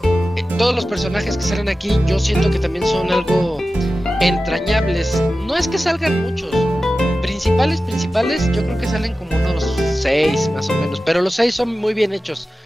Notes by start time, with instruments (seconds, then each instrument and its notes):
0.03 upright bass F2, steel-string acoustic guitar F3 C4 D4 A4, hollow-body jazz guitar A4
0.50 steel-string acoustic guitar F3 C4 D4 A4
0.80 honky-tonk piano A3 C4 D4 F4
0.96 upright bass C2, steel-string acoustic guitar F3 C4 D4 A4
1.27 honky-tonk piano A3 C4 D4 F4
1.42 steel-string acoustic guitar F3 C4 D4 A4
1.88 upright bass C2, steel-string acoustic guitar C3 E3 A3 E4 A4, honky-tonk piano A3 C4 E4 G4
2.34 steel-string acoustic guitar C3 E3 A3 E4 A4, hollow-body jazz guitar G4
2.81 upright bass G1, steel-string acoustic guitar C3 E3 A3 E4 A4, hollow-body jazz guitar A4
3.12 hollow-body jazz guitar B4
3.27 steel-string acoustic guitar C3 E3 A3 E4 A4, hollow-body jazz guitar A4
3.59 hollow-body jazz guitar G4
3.74 upright bass G1, steel-string acoustic guitar D3 F3 A#3 D4 G4
4.04 honky-tonk piano A#3 D4 F4 G4, electric slide guitar G5
4.20 steel-string acoustic guitar D3 F3 A#3 D4 G4
4.37 electric slide guitar E5
4.50 honky-tonk piano A3 C4 E4 A4, electric slide guitar D5
4.66 upright bass C2, steel-string acoustic guitar C3 E3 A3 E4 A4, electric slide guitar E5
4.82 electric slide guitar D5
4.98 electric slide guitar C5
5.12 steel-string acoustic guitar C3 E3 A3 E4 A4, electric slide guitar A4
5.29 electric slide guitar E4
5.59 upright bass F2, steel-string acoustic guitar F3 C4 D4 A4
6.05 steel-string acoustic guitar F3 C4 D4 A4, hollow-body jazz guitar G4
6.51 upright bass C2, steel-string acoustic guitar F3 C4 D4 A4, honky-tonk piano A3 C4 D4 F4, hollow-body jazz guitar A4
6.83 hollow-body jazz guitar B4
6.98 steel-string acoustic guitar F3 C4 D4 A4, hollow-body jazz guitar C5
7.45 upright bass F2, steel-string acoustic guitar F3 C4 D4 A4, hollow-body jazz guitar A4
7.91 steel-string acoustic guitar F3 C4 D4 A4
8.22 honky-tonk piano A3 C4 D4 F4, electric slide guitar G4
8.37 upright bass C2, steel-string acoustic guitar F3 C4 D4 A4, electric slide guitar C5
8.68 honky-tonk piano A3 C4 D4 F4
8.84 steel-string acoustic guitar F3 C4 D4 A4
9.31 upright bass C2, steel-string acoustic guitar C3 E3 A3 E4 A4, electric slide guitar C5
9.61 honky-tonk piano A3 C4 E4 G4
9.77 steel-string acoustic guitar C3 E3 A3 E4 A4, hollow-body jazz guitar G4
10.23 upright bass G2, steel-string acoustic guitar C3 E3 A3 E4 A4, hollow-body jazz guitar A4
10.69 steel-string acoustic guitar C3 E3 A3 E4 A4, hollow-body jazz guitar C5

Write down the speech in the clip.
eh, todos los personajes que salen aquí, yo siento que también son algo entrañables. No es que salgan muchos. Principales, principales, yo creo que salen como unos seis más o menos. Pero los seis son muy bien hechos.